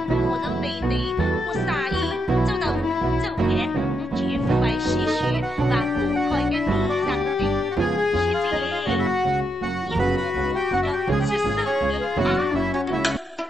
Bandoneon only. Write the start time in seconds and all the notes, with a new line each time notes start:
5.06 D#4 D#5
5.33 E4 E5
5.42 F#4 F#5
5.80 G4 G5
6.16 F#4 F#5
6.53 E4 E5
6.89 D4 D5
7.26 C#4 C#5
7.44 D4 D5
7.71 F#4 F#5
7.80 G#4 G#5
7.97 G#4 G#5
8.34 F4 F5
8.52 D#4 D#5
8.60 C#4 C#5
8.71 F4 F5
8.90 F#4 F#5
8.99 E4 E5
9.06 F#4 F#5
9.62 F#4 F#5
9.91 A#4 A#5
9.99 B4 B5
10.17 B4 B5
10.55 G4 G5
10.73 F#4 F#5
10.83 E4 E5
10.93 G4 G5
11.12 G#4 G#5
11.20 G4 G5
11.29 G#4 G#5
11.65 C#4 C#5
11.93 D#4 D#5
12.01 F4 F5
12.20 F#4 F#5
12.38 D4 D5
12.54 E4 E5
12.73 C#4 C#5
12.92 E4 E5
13.10 F#4 F#5